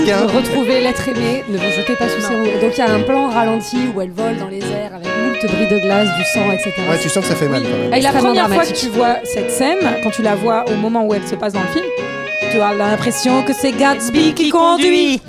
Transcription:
Already playing: fiddle A#4
0.27 steel-string acoustic guitar F#2 C#3 E3 A#3 C#4 F#4, fiddle A#4
0.71 steel-string acoustic guitar F#2 C#3 E3 A#3 C#4 F#4, fiddle C#5
1.15 steel-string acoustic guitar F#2 C#3 E3 A#3 C#4 F#4
1.57 steel-string acoustic guitar D#3 F#3 C#4 D#4 A#4, fiddle D#5
1.87 fiddle C#5
2.01 steel-string acoustic guitar D#3 F#3 C#4 D#4 A#4
2.44 steel-string acoustic guitar G#2 D#3 F#3 B3 D#4 G#4, fiddle B4
2.72 fiddle B4
2.87 steel-string acoustic guitar G#2 D#3 F#3 B3 D#4 G#4
3.16 fiddle G#4
3.30 steel-string acoustic guitar C#3 G#3 B3 F4 G#4, fiddle G#4
3.74 steel-string acoustic guitar C#3 G#3 B3 F4 G#4
4.18 steel-string acoustic guitar C#3 E3 A#3 C#4 F#4
4.60 steel-string acoustic guitar C#3 E3 A#3 C#4 F#4
5.04 steel-string acoustic guitar B2 F#3 A3 D#4 F#4, fiddle C#5
5.34 fiddle D#5
5.47 steel-string acoustic guitar B2 F#3 A3 D#4 F#4
5.91 steel-string acoustic guitar C#3 G#3 B3 F4 G#4, fiddle F5
6.20 fiddle D#5
6.34 steel-string acoustic guitar C#3 G#3 B3 F4 G#4
6.63 fiddle C#5
6.77 steel-string acoustic guitar F#2 B2 E3 B3 C#4 F#4
7.21 steel-string acoustic guitar F#2 B2 E3 B3 C#4 F#4, fiddle C#5
7.64 steel-string acoustic guitar F#2 B2 E3 B3 C#4 F#4, fiddle B4
8.07 steel-string acoustic guitar F#2 B2 E3 B3 C#4 F#4, fiddle B4
8.36 fiddle C#5
8.50 steel-string acoustic guitar B2 F#3 A#3 D#4 F#4, fiddle B4
8.79 fiddle A#4
8.93 steel-string acoustic guitar B2 F#3 A#3 D#4 F#4
9.22 fiddle B4
9.36 steel-string acoustic guitar B2 F#3 A#3 D#4 F#4
9.65 fiddle D#5
9.80 steel-string acoustic guitar B2 F#3 A#3 D#4 F#4
10.09 fiddle C#5
10.23 steel-string acoustic guitar E3 F#3 B3 E4 G#4, fiddle B4
10.67 steel-string acoustic guitar E3 F#3 B3 E4 G#4
11.10 steel-string acoustic guitar E3 F#3 B3 E4 G#4
11.54 steel-string acoustic guitar E3 F#3 B3 E4 G#4, fiddle C#5
11.83 fiddle B4
11.97 steel-string acoustic guitar C#3 G#3 B3 F4 G#4, fiddle C#5
12.27 fiddle D#5
12.41 steel-string acoustic guitar C#3 G#3 B3 F4 G#4
12.71 fiddle C#5
12.84 steel-string acoustic guitar C#3 G#3 B3 F4 G#4
13.14 fiddle G#4
13.28 steel-string acoustic guitar C#3 G#3 B3 F4 G#4
13.57 fiddle B4
13.66 fiddle A#4
13.71 steel-string acoustic guitar F#2 C#3 E3 A#3 C#4 F#4, fiddle C#5
14.15 steel-string acoustic guitar F#2 C#3 E3 A#3 C#4 F#4

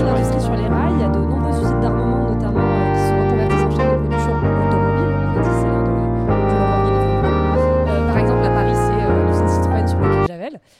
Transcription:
Already playing: fingered electric bass A#1, grand piano A#2 G#3 A#3 D4 F4 A#4, horn section C3 F3 G#3 C4
0.42 horn section A#3
0.69 fingered electric bass D#2, horn section A#2 G3, grand piano D3 F#3 A#3 D4 G4 A#4
0.73 horn section D3, grand piano G3
1.34 horn section A#3
1.61 fingered electric bass A#1, grand piano G3 A#3 D4 F4 G4, horn section G3
1.65 horn section A#2 D3
2.55 fingered electric bass G1, grand piano G2 G3 A#3 D4 F4 A#4, horn section G3 D4 G4
2.59 horn section A#3
3.49 fingered electric bass D2, grand piano G3 A#3 D4 F4 G#4, horn section G3 G4
3.59 grand piano A#4
3.79 horn section C4 C5
4.12 horn section A#3 A#4
4.42 fingered electric bass G1, grand piano G2 G3 A#3 C#4 D#4 A#4, horn section A#3 C#4 D#4 A#4
5.36 fingered electric bass A#1, grand piano G3 A#3 C#4 D#4 E4
5.45 grand piano F4
6.27 fingered electric bass G#1, grand piano G#2 G#3 C4 D4 G4 A#4, horn section G3 A#3 C4 G4
7.21 fingered electric bass D#2, horn section G3 G4, grand piano G#3 C4 D4 G4 A#4
7.54 horn section C4 C5
7.85 horn section A#3 A#4
8.14 fingered electric bass A#1, grand piano A#2 G#3 C4 D#4 F4 A#4, horn section G#3 C4 D#4 G#4
9.07 fingered electric bass F2, grand piano G#3 C4 D4 F4 A#4
9.15 grand piano D#4
9.39 grand piano A#5
9.71 grand piano G5
10.00 fingered electric bass G1, grand piano G2 G3 A#3 D4 F4 A4, horn section G3 A#3 D4 G4
10.10 grand piano A#4

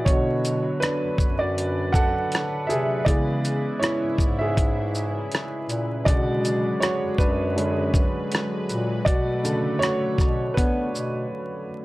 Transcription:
0.05 bass clarinet B2, analog synth pad D3 F#3 B4, upright piano D3 F#3 B3 F#4 C#5, kick, closed hi-hat
0.45 closed hi-hat, shaker
0.80 upright piano D4 B4, cross-stick, closed hi-hat
1.04 bass clarinet F#2
1.18 bass clarinet F#2, kick, shaker
1.39 upright piano F#4 D5
1.58 closed hi-hat
1.92 upright piano A4 F#5, kick, shaker
2.32 cross-stick, closed hi-hat
2.67 bass clarinet C3, upright piano G#4 E5, closed hi-hat, shaker
3.05 bass clarinet C#3, analog synth pad C#3 E4, upright piano E3 G#3 B3 G#4 D5, kick, closed hi-hat
3.45 closed hi-hat, shaker
3.79 upright piano E4 C#5, closed hi-hat
3.84 cross-stick
4.04 bass clarinet G#2
4.18 bass clarinet G#2, kick, shaker
4.39 upright piano G#4 E5
4.57 kick, closed hi-hat
4.95 shaker
5.32 cross-stick, closed hi-hat
5.69 bass clarinet A#2, closed hi-hat, shaker
6.05 bass clarinet B2, upright piano C#3 D3 G#3 F#4 D5, analog synth pad F#3 G#3 B4, kick, closed hi-hat
6.45 closed hi-hat, shaker
6.80 upright piano F#4 C#5, cross-stick, closed hi-hat
7.04 bass clarinet F#2
7.18 bass clarinet F#2, upright piano D4 B4, kick, shaker
7.56 upright piano D3 G#3 C#4, closed hi-hat
7.94 kick, shaker
8.32 cross-stick, closed hi-hat
8.69 bass clarinet A#2, closed hi-hat, shaker
9.05 bass clarinet B2, analog synth pad A3, upright piano F#4 D5, kick, closed hi-hat
9.44 upright piano C#3 D3 A3, closed hi-hat, shaker
9.79 upright piano F#4 C#5, closed hi-hat
9.83 cross-stick
10.04 bass clarinet B2
10.18 bass clarinet B2, kick, cross-stick, shaker
10.54 bass clarinet B3, upright piano D4 B4, kick
10.58 closed hi-hat
10.95 bass clarinet B2, shaker

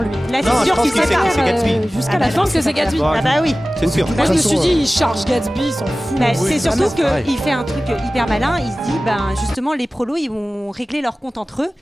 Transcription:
Already playing: upright bass G1
0.02 grand piano G3 C4 D4 D#4 A4
0.11 upright bass F1, steel-string acoustic guitar F2 D#3 A3, saxophone section D#3 A3 G4, kick, ride
0.16 steel-string acoustic guitar D4
0.31 muted upright bass stroke
0.43 upright bass C2, steel-string acoustic guitar F2 D#3 A3 D4, grand piano G3 C4 D4 D#4 A4, tenor saxophone A4, kick, snare, hi-hat pedal, ride
0.73 upright bass D2, steel-string acoustic guitar D3 A3 C4 F#4, kick, ride
0.91 tenor saxophone A#4, muted upright bass stroke
1.03 upright bass D#2, steel-string acoustic guitar D3 A3 C4 F#4, kick, snare, hi-hat pedal, ride
1.22 grand piano G3 C4 D4 D#4 C5, tenor saxophone A4
1.32 steel-string acoustic guitar F2 D#3 A3 D4, upright bass F2, saxophone section D#3 A3 D4 G4, kick, ride
1.63 steel-string acoustic guitar F2 D#3 A3 D4, upright bass G2, kick, snare, hi-hat pedal, ride
1.83 ride
1.92 upright bass C3, steel-string acoustic guitar C3 A#3 E4, grand piano G3 A#3 D4 E4
1.97 grand piano A4, steel-string acoustic guitar A4
2.13 high tom
2.23 upright bass A2, steel-string acoustic guitar C3 A#3 E4 A4, saxophone section E3 D4 A#4 C5, snare, hi-hat pedal
2.44 kick, crash
2.55 upright bass F2, steel-string acoustic guitar F2 D#3 A3 D4, kick
2.73 saxophone section D#3 A3 D4 G4
2.85 upright bass D#2, steel-string acoustic guitar F2 D#3 A3 D4, kick, snare, hi-hat pedal, ride
3.04 grand piano D#3 G3 A3 D4 F#5, kick
3.14 upright bass C2, steel-string acoustic guitar F2 D#3 A3 D4, grand piano G5, kick, ride
3.35 grand piano F5
3.45 upright bass A1, steel-string acoustic guitar F2 D#3 A3 D4, grand piano E5, kick, snare, hi-hat pedal, ride
3.65 grand piano D#5, ride
3.74 upright bass A#1, steel-string acoustic guitar A#2 G#3 D4 G4, grand piano D5, kick, ride
3.93 grand piano D3 G3 G#3 C4
4.05 upright bass G#1, steel-string acoustic guitar A#2 G#3 D4 G4, kick, snare, hi-hat pedal, ride
4.23 saxophone section D3 G#3 C4 G4
4.34 upright bass C2, steel-string acoustic guitar A#2 G#3 D4 G4, kick, ride
4.66 upright bass A#1, steel-string acoustic guitar A#2 G#3 D4 G4, kick, snare, hi-hat pedal, ride
4.84 muted upright bass stroke
4.95 steel-string acoustic guitar F2 D#3 A3 D4, upright bass F2, grand piano D#3 G3 A3 D4, saxophone section D#3 A3 D4 G4, kick, ride
5.25 steel-string acoustic guitar F2 D#3 A3 D4, upright bass G2, grand piano D5, kick, snare, hi-hat pedal, ride
5.36 upright bass F2
5.45 upright bass D#2, grand piano B4
5.56 steel-string acoustic guitar F2 D#3 A3 D4, upright bass A2, grand piano C5, kick, ride
5.76 grand piano D#3 G3 A3 D4 A#4
5.86 steel-string acoustic guitar F2 D#3 A3 D4, upright bass B2, saxophone section D#3 A3 D4 G4, grand piano A4, kick, snare, hi-hat pedal, ride
5.96 upright bass A2
6.06 upright bass F2, grand piano G4
6.16 upright bass C3, steel-string acoustic guitar C3 A#3 D#4 G4, grand piano D#3 A#3 D4 A4, kick, ride
6.46 upright bass G2, steel-string acoustic guitar C3 A#3 D#4 G4, kick, snare, hi-hat pedal, ride
6.65 saxophone section D#3 A3 D4 G4, kick, ride
6.76 steel-string acoustic guitar F2 D#3 A3 D4, upright bass F2, grand piano D#3 G3 A3 D4, kick, ride
6.96 saxophone section D#3 A3 D4 A4, muted upright bass stroke
7.07 upright bass D#2, steel-string acoustic guitar F2 D#3 A3 D4, kick, snare, hi-hat pedal, ride
7.27 grand piano B4, ride
7.37 upright bass D2, steel-string acoustic guitar A#2 G#3 D4 G4, grand piano D3 G3 G#3 C4, kick, ride
7.41 grand piano C5
7.58 grand piano A#4
7.66 upright bass C2, steel-string acoustic guitar A#2 G#3 D4 G4, grand piano D5, kick, snare, hi-hat pedal, ride
7.86 saxophone section D3 G#3 C4 G4, grand piano F5, ride
7.97 upright bass A#1, steel-string acoustic guitar A#2 G#3 D4 G4, grand piano G5, kick, ride
8.16 grand piano D3 G3 G#3 C4 A#4, saxophone section D3 G#3 C4 G#4
8.27 upright bass A1, steel-string acoustic guitar A#2 G#3 D4 G4, grand piano D5, kick, snare, hi-hat pedal, ride
8.47 grand piano F5, ride
8.57 upright bass A#1, steel-string acoustic guitar A#2 G#3 D4 G4, grand piano G5, kick, ride
8.77 grand piano D3 G3 G#3 C4 G#5, muted upright bass stroke
8.88 upright bass B1, steel-string acoustic guitar A#2 G#3 D4 G4, grand piano A#5, kick, snare, hi-hat pedal, ride
9.06 saxophone section D3 G#3 C4 G4, grand piano B5, ride
9.18 upright bass C2, steel-string acoustic guitar A#2 G#3 D4 G4, grand piano C6, kick, ride
9.38 grand piano G#5
9.48 upright bass D2, steel-string acoustic guitar A#2 G#3 D4 G4, saxophone section D3 G#3 C4 D4, kick, snare, hi-hat pedal, ride

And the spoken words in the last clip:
lui. Là, c'est sûr qu'il sait que c'est Gatsby. Euh, Jusqu'à Ah la bah, fin, je pense que c'est. Gatsby. Ah bah oui. C'est sûr. Bah, je me suis dit, euh, il charge Gatsby, il s'en fout. Bah, mais c'est surtout qu'il fait un truc hyper malin. Il se dit, ben justement, les prolos, ils vont régler leur compte entre eux.